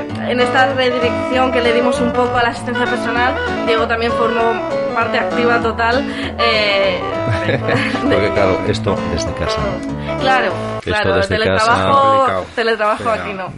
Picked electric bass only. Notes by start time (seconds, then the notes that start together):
0.10 A1
0.60 muted picked electric bass stroke
0.71 G#1
0.90 muted picked electric bass stroke
1.02 F#1
1.22 muted picked electric bass stroke
1.33 E1
1.82 muted picked electric bass stroke
1.93 C#2
2.13 muted picked electric bass stroke
2.24 B1
2.43 muted picked electric bass stroke
2.55 A1
3.04 muted picked electric bass stroke
3.16 E2
3.66 muted picked electric bass stroke
3.77 E1
4.27 muted picked electric bass stroke
4.39 B1
4.89 muted picked electric bass stroke
5.01 A1
5.50 muted picked electric bass stroke
5.62 E2
6.11 muted picked electric bass stroke
6.22 E1
6.72 muted picked electric bass stroke
6.83 B1
7.33 muted picked electric bass stroke
7.44 A1
7.94 muted picked electric bass stroke
8.04 E1
8.55 muted picked electric bass stroke
8.66 A1
8.86 muted picked electric bass stroke
8.97 A1
9.16 muted picked electric bass stroke
9.28 B1
9.47 muted picked electric bass stroke
9.58 C#2
9.78 muted picked electric bass stroke
9.88 D2
10.39 muted picked electric bass stroke
10.50 A1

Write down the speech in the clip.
en esta redirección que le dimos un poco a la asistencia personal, Diego también formó parte activa total. Eh, Porque claro, esto desde casa no. Claro, claro, desde teletrabajo, teletrabajo aquí no.